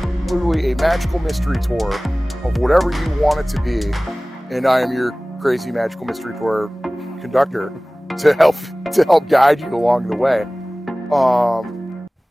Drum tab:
HH |--x---x---x---x-|--x---x---x---x-|----------------|----------------|
CP |-------x-------x|-------x-------x|----------------|----------------|
BD |o---o---o---o---|o---o---o---o---|----------------|----------------|

HH |----------------|----------------|
CP |----------------|----------------|
BD |----------------|----------------|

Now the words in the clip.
literally a magical mystery tour of whatever you want it to be, and I am your crazy magical mystery tour conductor to help to help guide you along the way. Um,